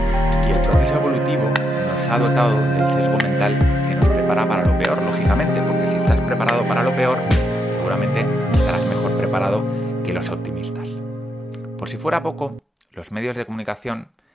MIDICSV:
0, 0, Header, 1, 5, 480
1, 0, Start_track
1, 0, Tempo, 821918
1, 427, Time_signature, 4, 2, 24, 8
1, 7352, End_track
2, 0, Start_track
2, 0, Title_t, "Tine electric piano"
2, 0, Program_c, 0, 4
2, 0, Control_c, 0, 64, 127
2, 0, Note_on_c, 0, 51, 79
2, 0, Note_on_c, 0, 58, 73
2, 0, Note_on_c, 0, 65, 70
2, 0, Note_on_c, 0, 67, 72
2, 0, Note_on_c, 0, 73, 88
2, 0, Note_on_c, 0, 77, 52
2, 0, Note_on_c, 0, 82, 64
2, 72, Note_off_c, 0, 82, 0
2, 73, Note_off_c, 0, 77, 0
2, 80, Note_on_c, 0, 79, 64
2, 83, Note_off_c, 0, 73, 0
2, 83, Note_on_c, 0, 73, 57
2, 306, Note_off_c, 0, 79, 0
2, 308, Note_off_c, 0, 73, 0
2, 318, Note_on_c, 0, 77, 60
2, 322, Note_on_c, 0, 72, 53
2, 420, Note_on_c, 0, 49, 103
2, 424, Note_on_c, 0, 61, 90
2, 426, Note_off_c, 0, 72, 0
2, 428, Note_off_c, 0, 65, 0
2, 428, Note_on_c, 0, 65, 95
2, 433, Note_on_c, 0, 72, 92
2, 435, Control_c, 0, 64, 0
2, 436, Note_off_c, 0, 51, 0
2, 437, Note_off_c, 0, 67, 0
2, 437, Note_on_c, 0, 75, 109
2, 439, Note_off_c, 0, 58, 0
2, 529, Control_c, 0, 64, 127
2, 546, Note_off_c, 0, 77, 0
2, 969, Note_off_c, 0, 49, 0
2, 971, Note_off_c, 0, 61, 0
2, 973, Note_off_c, 0, 65, 0
2, 976, Note_off_c, 0, 72, 0
2, 978, Note_off_c, 0, 75, 0
2, 1270, Note_on_c, 0, 49, 77
2, 1274, Note_on_c, 0, 61, 73
2, 1278, Note_on_c, 0, 65, 66
2, 1282, Note_on_c, 0, 72, 70
2, 1287, Note_on_c, 0, 77, 81
2, 1504, Note_off_c, 0, 49, 0
2, 1506, Note_off_c, 0, 61, 0
2, 1508, Note_off_c, 0, 65, 0
2, 1510, Note_off_c, 0, 72, 0
2, 1513, Note_off_c, 0, 77, 0
2, 1621, Note_on_c, 0, 49, 81
2, 1625, Note_on_c, 0, 61, 78
2, 1629, Note_on_c, 0, 65, 73
2, 1634, Note_on_c, 0, 72, 73
2, 1638, Note_on_c, 0, 77, 87
2, 2089, Note_off_c, 0, 49, 0
2, 2091, Note_off_c, 0, 61, 0
2, 2093, Note_off_c, 0, 65, 0
2, 2095, Note_off_c, 0, 72, 0
2, 2097, Note_off_c, 0, 77, 0
2, 2339, Note_on_c, 0, 53, 98
2, 2344, Note_on_c, 0, 60, 89
2, 2348, Note_on_c, 0, 67, 88
2, 2352, Note_on_c, 0, 68, 90
2, 2355, Control_c, 0, 64, 0
2, 2356, Note_on_c, 0, 74, 88
2, 2393, Note_off_c, 0, 74, 0
2, 2394, Note_on_c, 0, 75, 116
2, 2451, Control_c, 0, 64, 127
2, 2888, Note_off_c, 0, 53, 0
2, 2891, Note_off_c, 0, 60, 0
2, 2893, Note_off_c, 0, 67, 0
2, 2895, Note_off_c, 0, 68, 0
2, 2916, Note_off_c, 0, 75, 0
2, 3189, Note_on_c, 0, 53, 70
2, 3194, Note_on_c, 0, 60, 68
2, 3198, Note_on_c, 0, 67, 67
2, 3202, Note_on_c, 0, 68, 67
2, 3207, Note_on_c, 0, 75, 86
2, 3787, Note_on_c, 0, 79, 59
2, 3791, Note_on_c, 0, 72, 49
2, 3792, Note_off_c, 0, 75, 0
2, 3803, Note_off_c, 0, 53, 0
2, 3805, Note_off_c, 0, 60, 0
2, 3807, Note_off_c, 0, 67, 0
2, 3809, Note_off_c, 0, 68, 0
2, 3910, Note_off_c, 0, 79, 0
2, 3912, Note_off_c, 0, 72, 0
2, 3917, Note_on_c, 0, 77, 64
2, 3921, Note_on_c, 0, 72, 53
2, 4145, Note_off_c, 0, 77, 0
2, 4147, Note_off_c, 0, 72, 0
2, 4158, Note_on_c, 0, 75, 59
2, 4162, Note_on_c, 0, 70, 48
2, 4236, Note_on_c, 0, 46, 69
2, 4253, Note_on_c, 0, 58, 64
2, 4270, Note_on_c, 0, 61, 64
2, 4274, Control_c, 0, 64, 0
2, 4286, Note_on_c, 0, 68, 63
2, 4304, Note_on_c, 0, 72, 82
2, 4372, Control_c, 0, 64, 127
2, 4386, Note_off_c, 0, 75, 0
2, 4388, Note_off_c, 0, 70, 0
2, 4391, Note_off_c, 0, 46, 0
2, 4400, Note_off_c, 0, 58, 0
2, 4410, Note_off_c, 0, 61, 0
2, 4419, Note_off_c, 0, 68, 0
2, 4428, Note_off_c, 0, 72, 0
2, 4953, Note_on_c, 0, 46, 78
2, 4971, Note_on_c, 0, 58, 73
2, 4988, Note_on_c, 0, 61, 70
2, 5005, Note_on_c, 0, 68, 73
2, 5022, Note_on_c, 0, 72, 91
2, 6955, Note_off_c, 0, 46, 0
2, 6972, Note_off_c, 0, 58, 0
2, 6990, Note_off_c, 0, 61, 0
2, 7007, Note_off_c, 0, 68, 0
2, 7024, Note_off_c, 0, 72, 0
2, 7352, End_track
3, 0, Start_track
3, 0, Title_t, "Analog synth pad"
3, 0, Program_c, 1, 89
3, 0, Note_on_c, 1, 51, 77
3, 0, Note_on_c, 1, 55, 70
3, 0, Note_on_c, 1, 58, 72
3, 0, Note_on_c, 1, 61, 69
3, 0, Note_on_c, 1, 65, 82
3, 407, Note_off_c, 1, 51, 0
3, 407, Note_off_c, 1, 55, 0
3, 407, Note_off_c, 1, 58, 0
3, 407, Note_off_c, 1, 61, 0
3, 426, Note_on_c, 1, 72, 72
3, 427, Note_on_c, 1, 49, 76
3, 427, Note_on_c, 1, 53, 68
3, 427, Note_on_c, 1, 56, 69
3, 2323, Note_off_c, 1, 65, 0
3, 2327, Note_off_c, 1, 72, 0
3, 2328, Note_off_c, 1, 49, 0
3, 2346, Note_on_c, 1, 79, 83
3, 2347, Note_on_c, 1, 48, 76
3, 2347, Note_on_c, 1, 63, 71
3, 4244, Note_off_c, 1, 53, 0
3, 4244, Note_off_c, 1, 56, 0
3, 4247, Note_off_c, 1, 79, 0
3, 4248, Note_off_c, 1, 48, 0
3, 4248, Note_off_c, 1, 63, 0
3, 4265, Note_on_c, 1, 49, 73
3, 4265, Note_on_c, 1, 53, 71
3, 4265, Note_on_c, 1, 58, 71
3, 4265, Note_on_c, 1, 68, 82
3, 4266, Note_on_c, 1, 61, 69
3, 6266, Note_off_c, 1, 58, 0
3, 6267, Note_off_c, 1, 49, 0
3, 6267, Note_off_c, 1, 53, 0
3, 6267, Note_off_c, 1, 61, 0
3, 6267, Note_off_c, 1, 68, 0
3, 7352, End_track
4, 0, Start_track
4, 0, Title_t, "808-style bass"
4, 0, Program_c, 2, 38
4, 0, Note_on_c, 2, 27, 95
4, 405, Note_off_c, 2, 27, 0
4, 7352, End_track
5, 0, Start_track
5, 0, Title_t, "Drums"
5, 187, Note_on_c, 9, 42, 51
5, 246, Note_off_c, 9, 42, 0
5, 252, Note_on_c, 9, 42, 51
5, 310, Note_off_c, 9, 42, 0
5, 316, Note_on_c, 9, 42, 54
5, 372, Note_off_c, 9, 42, 0
5, 372, Note_on_c, 9, 42, 55
5, 427, Note_on_c, 9, 36, 107
5, 430, Note_off_c, 9, 42, 0
5, 485, Note_off_c, 9, 36, 0
5, 909, Note_on_c, 9, 26, 108
5, 968, Note_off_c, 9, 26, 0
5, 1869, Note_on_c, 9, 26, 116
5, 1927, Note_off_c, 9, 26, 0
5, 2107, Note_on_c, 9, 36, 93
5, 2165, Note_off_c, 9, 36, 0
5, 2347, Note_on_c, 9, 36, 107
5, 2405, Note_off_c, 9, 36, 0
5, 2716, Note_on_c, 9, 36, 79
5, 2775, Note_off_c, 9, 36, 0
5, 2830, Note_on_c, 9, 26, 111
5, 2888, Note_off_c, 9, 26, 0
5, 3067, Note_on_c, 9, 36, 87
5, 3125, Note_off_c, 9, 36, 0
5, 3547, Note_on_c, 9, 36, 92
5, 3605, Note_off_c, 9, 36, 0
5, 3788, Note_on_c, 9, 26, 109
5, 3847, Note_off_c, 9, 26, 0
5, 4266, Note_on_c, 9, 36, 93
5, 4269, Note_on_c, 9, 38, 80
5, 4325, Note_off_c, 9, 36, 0
5, 4327, Note_off_c, 9, 38, 0
5, 4986, Note_on_c, 9, 49, 83
5, 4987, Note_on_c, 9, 36, 96
5, 5045, Note_off_c, 9, 36, 0
5, 5045, Note_off_c, 9, 49, 0
5, 7352, End_track
0, 0, End_of_file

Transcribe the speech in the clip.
y el proceso evolutivo nos ha dotado del sesgo mental que nos prepara para lo peor, lógicamente, porque si estás preparado para lo peor, seguramente estarás mejor preparado que los optimistas. Por si fuera poco, los medios de comunicación